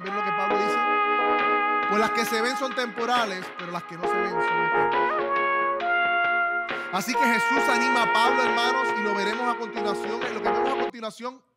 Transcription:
0.00 0.47 G#1 medium
0.00 0.46 B3 medium
0.00 0.46 D#4 medium
0.00 0.47 G#4 medium
0.06 2.68 G#4 loud
0.06 ride medium
0.50 1.79 G#1 loud
0.50 1.14 B3 medium
0.50 1.14 D#4 medium
0.50 1.14 G#4 medium
0.50 kick loud
0.50 ride medium
1.19 3.98 B3 medium
1.19 3.99 D#4 medium
1.19 4.00 G#4 medium
1.39 snare loud
1.39 ride medium
1.83 2.05 F#1 loud
1.83 kick medium
1.83 ride medium
2.08 2.25 D#2 medium
2.27 ride medium
2.71 ride medium
2.98 snare soft
3.15 snare loud
3.15 ride medium
3.42 snare soft
3.59 ride medium
4.03 5.32 F#1 loud
4.03 4.66 A#3 medium
4.03 4.67 F4 medium
4.03 4.67 G#4 loud
4.03 4.32 G#4 medium
4.03 kick loud
4.03 ride medium
4.31 4.95 A#4 medium
4.48 ride medium
4.72 7.51 A#3 medium
4.72 7.52 F4 medium
4.72 7.53 G#4 medium
4.92 5.12 B4 loud
4.92 snare loud
4.92 open hi-hat medium
5.10 5.20 D#5 medium
5.19 5.81 C#5 loud
5.19 snare medium
5.36 5.58 C#2 loud
5.36 ride medium
5.62 5.78 C#2 medium
5.80 7.53 F#1 loud
5.80 6.65 F5 loud
5.80 ride medium
6.05 kick loud
6.24 kick medium
6.24 ride medium
6.69 snare loud
6.69 ride medium
7.13 9.74 A#4 loud
7.13 ride medium
7.56 8.85 F#1 loud
7.56 8.20 A#3 medium
7.56 8.20 F4 medium
7.56 8.20 G#4 loud
7.56 kick loud
7.56 ride medium
8.01 kick loud
8.01 ride medium
8.24 9.73 A#3 medium
8.24 9.73 F4 medium
8.24 9.74 G#4 loud
8.45 snare loud
8.45 ride medium
8.89 9.11 C#2 medium
8.89 kick loud
8.89 ride medium
9.15 9.31 C#2 medium
9.33 ride medium
9.76 10.17 A#1 medium
9.76 10.40 A#3 medium
9.76 10.40 F4 medium
9.76 10.41 G#4 medium
9.76 ride medium
10.04 snare soft
10.21 10.66 A#1 loud
10.21 snare loud
10.21 ride medium
10.45 10.90 A#3 loud
10.45 10.90 F4 medium
10.45 10.90 G#4 loud
10.45 snare soft
10.65 10.88 F#1 medium
10.65 snare medium
10.65 open hi-hat medium
10.78 snare medium
10.78 open hi-hat medium

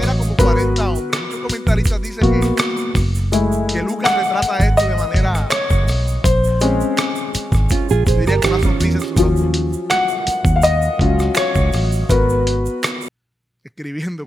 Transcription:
0.00 0.31 A1 medium
0.00 0.40 F#3 soft
0.00 0.40 C#4 soft
0.00 0.40 F4 soft
0.00 0.41 C#5 medium
0.00 0.40 D#5 medium
0.00 0.41 F#5 medium
0.00 cross-stick soft
0.00 open hi-hat soft
0.00 shaker soft
0.22 shaker medium
0.39 0.96 G#1 medium
0.39 2.21 B3 soft
0.39 2.21 F#4 medium
0.39 2.91 A#4 medium
0.39 1.81 B4 medium
0.39 kick loud
0.39 closed hi-hat medium
0.39 shaker medium
0.59 shaker soft
0.76 closed hi-hat medium
0.95 shaker soft
1.13 finger snap medium
1.13 cross-stick loud
1.13 closed hi-hat medium
1.13 shaker medium
1.31 shaker soft
1.49 muted fingered electric bass stroke soft
1.49 closed hi-hat medium
1.49 shaker soft
1.67 1.81 A#1 medium
1.67 kick medium
1.67 shaker soft
1.84 kick medium
1.84 closed hi-hat medium
1.84 shaker medium
2.04 shaker soft
2.22 2.51 A#1 medium
2.22 2.55 A#3 medium
2.22 2.55 B3 soft
2.22 2.55 F#4 medium
2.22 kick medium
2.22 closed hi-hat soft
2.42 cross-stick soft
2.42 shaker soft
2.57 finger snap medium
2.57 cross-stick loud
2.57 closed hi-hat medium
2.57 shaker medium
2.77 shaker soft
2.95 3.81 F#1 medium
2.95 kick loud
2.95 cross-stick soft
2.95 open hi-hat soft
2.95 shaker soft
3.15 shaker soft
3.32 4.38 G#3 soft
3.32 4.38 A3 soft
3.32 4.38 E4 medium
3.32 closed hi-hat medium
3.32 shaker medium
3.52 shaker soft
3.69 closed hi-hat medium
3.88 shaker soft
4.04 4.80 F#5 loud
4.04 finger snap medium
4.04 cross-stick medium
4.04 closed hi-hat medium
4.04 shaker soft
4.23 shaker soft
4.42 muted fingered electric bass stroke soft
4.42 closed hi-hat medium
4.42 shaker soft
4.60 5.02 G#1 medium
4.60 kick medium
4.60 shaker soft
4.77 5.47 D#5 medium
4.77 closed hi-hat medium
4.77 shaker medium
4.98 shaker soft
5.14 5.43 G#1 medium
5.14 kick medium
5.14 closed hi-hat soft
5.35 cross-stick soft
5.35 shaker soft
5.50 6.20 C#5 medium
5.50 finger snap medium
5.50 cross-stick loud
5.50 closed hi-hat medium
5.50 shaker medium
5.70 5.89 F#1 medium
5.70 kick medium
5.70 shaker soft
5.88 6.17 B1 medium
5.88 cross-stick soft
5.88 open hi-hat soft
5.88 shaker soft
6.08 shaker soft
6.24 6.82 A#1 loud
6.24 7.67 C5 medium
6.24 kick loud
6.24 closed hi-hat medium
6.24 shaker medium
6.44 shaker soft
6.60 7.67 G#3 medium
6.60 7.67 C4 medium
6.60 7.67 C#4 medium
6.60 closed hi-hat medium
6.60 shaker soft
6.80 shaker soft
6.97 finger snap medium
6.97 cross-stick medium
6.97 closed hi-hat medium
6.97 shaker medium
7.16 shaker soft
7.34 muted fingered electric bass stroke soft
7.34 closed hi-hat medium
7.34 shaker soft
7.52 7.66 G#1 medium
7.52 kick medium
7.52 cross-stick soft
7.52 shaker soft
7.69 7.90 C#4 soft
7.69 7.90 F4 medium
7.69 kick medium
7.69 closed hi-hat medium
7.69 shaker medium
7.89 8.04 A#1 medium
7.89 8.07 F4 medium
7.89 8.07 G#4 medium
7.89 shaker soft
8.06 8.22 A#1 medium
8.06 8.26 G#4 medium
8.06 8.26 C5 medium
8.06 kick medium
8.06 closed hi-hat medium
8.06 shaker soft
8.27 8.40 G1 medium
8.27 8.43 G4 medium
8.27 8.43 A#4 medium
8.27 cross-stick soft
8.27 shaker soft
8.42 8.72 G#1 medium
8.42 8.63 D#4 medium
8.42 8.62 G4 medium
8.42 finger snap medium
8.42 cross-stick loud
8.42 closed hi-hat medium
8.42 shaker medium
8.62 9.15 C#4 medium
8.62 9.14 F4 medium
8.62 kick medium
8.62 shaker soft
8.80 8.96 E2 medium
8.80 closed hi-hat medium
8.80 shaker soft
8.99 cross-stick soft
8.99 shaker soft
9.17 9.74 D#2 medium
9.17 12.06 F3 medium
9.17 10.99 F#3 soft
9.17 10.99 C#4 soft
9.17 kick loud
9.17 closed hi-hat medium
9.17 shaker medium
9.36 shaker soft
9.54 closed hi-hat medium
9.73 shaker soft
9.90 10.59 F#5 loud
9.90 finger snap soft
9.90 cross-stick medium
9.90 closed hi-hat medium
9.90 shaker medium
10.08 shaker soft
10.27 muted fingered electric bass stroke soft
10.27 closed hi-hat medium
10.27 shaker soft
10.45 10.88 D#2 medium
10.45 kick medium
10.45 shaker soft
10.56 10.63 F5 medium
10.62 11.32 D#5 medium
10.62 closed hi-hat medium
10.62 shaker medium
10.82 shaker soft
10.99 11.28 C#2 medium
10.99 11.33 F#3 soft
10.99 11.33 C#4 soft
10.99 11.34 F4 soft
10.99 kick medium
10.99 closed hi-hat soft
11.19 cross-stick soft
11.19 shaker soft
11.35 12.12 C#5 medium
11.35 finger snap medium
11.35 cross-stick loud
11.35 closed hi-hat medium
11.35 shaker medium
11.55 11.69 C#2 medium
11.55 kick medium
11.55 shaker soft
11.73 12.02 A1 medium
11.73 cross-stick soft
11.73 open hi-hat soft
11.73 shaker soft
11.92 shaker soft
12.10 12.67 G#1 medium
12.10 13.08 B3 soft
12.10 13.08 F#4 medium
12.10 13.08 A#4 soft
12.10 13.08 B4 medium
12.10 kick loud
12.10 closed hi-hat medium
12.10 shaker medium
12.29 shaker soft
12.47 closed hi-hat medium
12.66 shaker soft
12.83 finger snap medium
12.83 cross-stick medium
12.83 closed hi-hat medium
12.83 shaker medium
13.01 shaker soft

